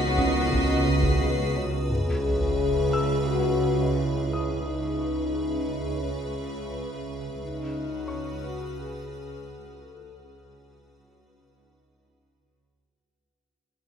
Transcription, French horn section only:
1.90 G#4
3.27 F#4
3.97 E4
4.64 D#4
6.03 C#4
7.43 D#4
8.46 F#4
8.80 G#4
9.83 A4
10.18 G#4
11.20 F#4
11.56 D#4

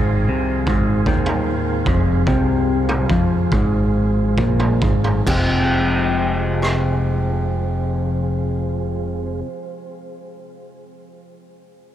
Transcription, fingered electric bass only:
Already playing: G#1
0.28 C2
0.67 G#1
1.06 D#2
1.86 F1
2.27 C2
3.10 F2
3.52 G#1
4.38 A#1
4.82 G#1
5.27 F1

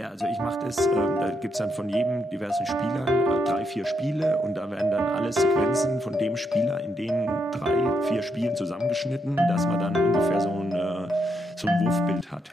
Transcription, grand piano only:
0.39 D4
0.78 F4
0.97 D4
2.69 D4
3.07 F4
3.26 D4
4.98 D4
5.37 F4
5.56 D4
7.27 D4
7.66 F4
7.85 D4
9.57 D4
9.95 F4
10.14 D4
11.86 D4

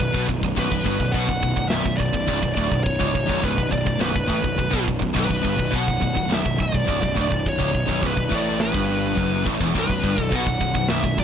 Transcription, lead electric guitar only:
Already playing: B4
0.59 B4
1.12 F#5
1.69 E5
1.97 D5
2.55 D5
2.84 C#5
3.45 B4
3.72 D5
4.02 B4
5.19 B4
5.76 F#5
6.34 E5
6.63 D5
7.21 D5
7.49 C#5
8.07 B4
8.35 D5
8.61 B4
9.79 B4
10.23 A4
10.35 F#5
10.89 E5
11.19 D5

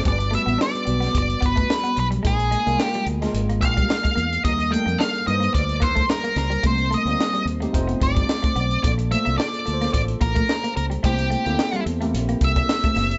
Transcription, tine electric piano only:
0.05 G3 B3 D4 F#4 B4
0.31 G3 B3 D4 F#4 B4
0.86 G3 B3 D4 F#4 D5
2.24 G#3 A#3 D4 F4 A#4
2.66 G#3 A#3 D4 F4 A#4
3.21 G#3 A#3 D4 F4 A#4
4.44 G3 A#3 D4 D#4 A#4
4.72 G3 A#3 D4 D#4 A4
4.79 A#4
5.27 G3 A#3 D4 D#4 B4
5.35 C5
6.64 G3 A#3 C4 D#4 A#4
7.06 G3 A#3 C4 D#4 C5
7.61 G3 A#3 C4 D#4 G4
7.73 A3 C4 D#4 F4 C5
8.83 A#3 D4 F4 A4 D5
9.11 A#3 D4 F4 A4 C5
9.65 A#3 D4 F4 A4 A#4
9.74 C5
11.04 A#3 C4 E4 G4 C5
11.46 A#3 C4 E4 G4 A4
12.01 A#3 C4 E4 G4 A#4

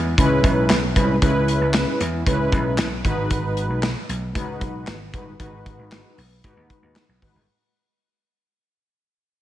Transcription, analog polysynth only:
0.18 G#3 C#4 E4 B4
0.96 G#3 C#4 E4 B4
1.22 G#3 C#4 E4 B4
2.26 G#3 C#4 E4 B4
3.04 G#3 D#4 F#4 B4
4.34 G#3 D#4 F#4 B4
5.13 G#3 D#4 F#4 B4
5.39 G#3 D#4 F#4 B4
6.43 G#3 D#4 F#4 B4
7.22 G#3 D#4 F#4 B4

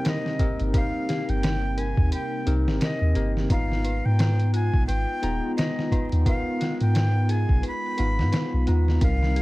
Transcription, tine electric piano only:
Already playing: C4 D#4 G4 A#4
0.40 C4 D#4 G4 A#4
0.73 C4 D#4 G4 A#4
2.46 C4 D#4 G4 A#4
3.15 C4 D#4 G4 A#4
3.49 B3 D#4 F4 A#5
5.23 B3 D#4 F4 A#5
5.91 B3 D#4 F4 A#5
6.25 B3 D#4 F4 A#4
7.98 B3 D#4 F4 F5
8.67 B3 D#4 F4 A#5
9.01 G3 C4 D#4 A#4

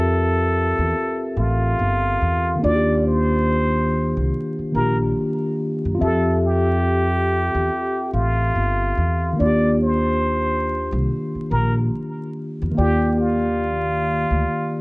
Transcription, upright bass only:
Already playing: F2
0.79 E2
1.37 A1
1.79 G1
2.22 E2
2.64 D#2
4.17 C2
4.59 muted upright bass stroke
4.75 A#1
5.85 F#2
6.02 F2
7.55 E2
8.13 A1
8.55 G1
8.97 E2
9.40 D#2
10.92 C2
11.35 muted upright bass stroke
11.51 A#1
12.62 E2
12.78 D#2
14.31 D2

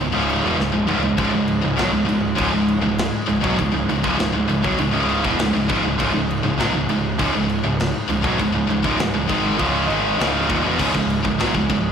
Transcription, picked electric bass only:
0.00 C#1
0.15 C#1
0.44 E1
0.59 C#1
0.73 C#1
0.89 C#1
1.04 C#1
1.19 C#1
1.34 C#1
1.64 C#1
1.78 B1
1.93 C#1
2.08 C#1
2.38 C#1
2.54 C#1
2.84 C#1
3.29 C#1
3.45 B1
3.59 C#1
3.73 C#1
3.89 C#1
4.04 C#1
4.18 C#1
4.33 C#1
4.48 C#1
4.65 B1
4.78 C#1
4.93 C#1
5.25 E1
5.38 C#1
5.55 C#1
5.70 C#1
5.84 C#1
6.00 C#1
6.14 C#1
6.44 C#1
6.58 B1
6.73 C#1
6.88 C#1
7.19 C#1
7.35 C#1
7.65 C#1
8.09 C#1
8.25 B1
8.40 C#1
8.55 C#1
8.70 C#1
8.85 C#1
9.00 C#1
9.14 C#1
9.29 G#1
9.59 C#1
9.90 G#1
10.19 C#1
10.50 D#1
10.65 E1
10.80 C#1
10.95 C#1
11.25 C#1
11.41 B1
11.55 C#1
11.70 C#1

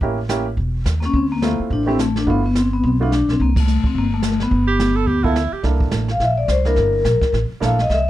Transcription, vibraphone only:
1.00 A#3
1.05 C#4
1.15 C4
1.32 A#3
1.73 D4
1.89 C4
2.00 A3
2.17 D4
2.30 B3
2.46 B3
2.58 C4
2.73 B3
2.84 C4
3.03 D4
3.14 D4
3.31 C4
3.42 A#3
3.60 A3
3.87 C4
3.98 A#3
4.14 A3
4.43 B3
6.11 F5
6.23 E5
6.38 D5
6.51 C5
6.66 A#4
7.64 F5
7.81 D#5
7.92 E5

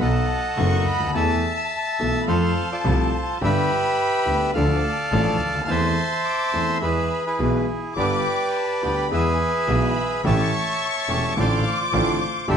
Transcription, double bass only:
0.00 B1
0.57 F#1
0.86 D2
1.14 E2
2.00 B1
2.28 F2
2.85 C2
3.42 G1
4.26 D2
4.55 D2
5.12 A1
5.40 D2
5.69 E2
6.53 E2
6.82 E2
7.39 B1
7.97 G1
8.83 D2
9.11 E2
9.68 B1
10.25 A1
11.09 E1
11.36 A1
11.93 A1
12.49 G1

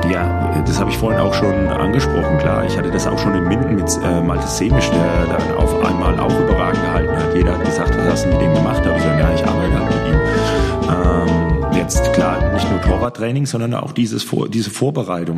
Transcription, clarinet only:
0.09 E5
0.21 F5
1.08 D5
1.42 C#5
1.77 A#4
1.99 A4
2.22 C#5
2.68 A#4
2.79 A4
2.91 A#4
3.01 A4
3.14 A#4
3.25 A4
3.48 A#4
3.60 A4
3.67 A#4
3.74 A4
4.71 D5
5.04 C#5
5.38 A#4
5.59 A4
5.81 C#5
6.04 A#4
6.27 A4
6.49 A#4
6.71 A4
6.94 A#4
7.16 A4
7.40 A4
7.60 A#4 C#5
7.84 A4
8.07 C#5
8.63 C#5
8.75 D5
8.98 E5
9.19 C#5
9.54 C#5
9.62 A#4
9.67 C#5
9.87 A4
10.11 A#4
10.34 A4
10.57 G4
10.93 A4
11.03 A#4
11.95 C#5
12.31 C#5
12.42 D5
12.58 F5
12.66 E5
12.88 C#5

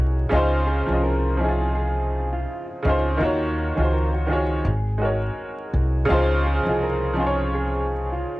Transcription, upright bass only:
Already playing: C2
0.32 C#2
0.88 C2
2.85 C#2
3.20 D#2
3.77 C#2
4.65 G#1
5.74 C2
6.10 C#2
6.67 C2

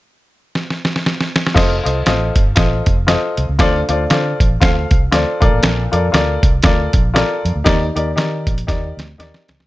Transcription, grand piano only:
1.54 F4 A4 C5 D#5
1.84 F4 A4 C5 D#5
2.06 F4 A4 C5 D#5
2.55 F4 A4 C5 D#5
3.07 F4 A4 C5 D#5
3.59 D3 F4 A4 C5 D5
3.89 F4 A4 C5 D5
4.10 F4 A4 C5 D5
4.61 F4 A4 C5 F5
5.12 F4 A4 C5 D5
5.40 A#2 F4 A4 A#4 D5
5.92 F4 A4 A#4 D5
6.12 F4 A4 A#4 D5
6.63 F4 A4 A#4 D5
7.14 F4 A4 A#4 D5
7.64 D#3 D#4 G4 A#4 D5
7.95 D#4 G4 A#4 D5
8.16 D#4 G4 A#4 D5
8.67 D#4 G4 A#4 D5
9.18 D#4 G4 A#4 D5

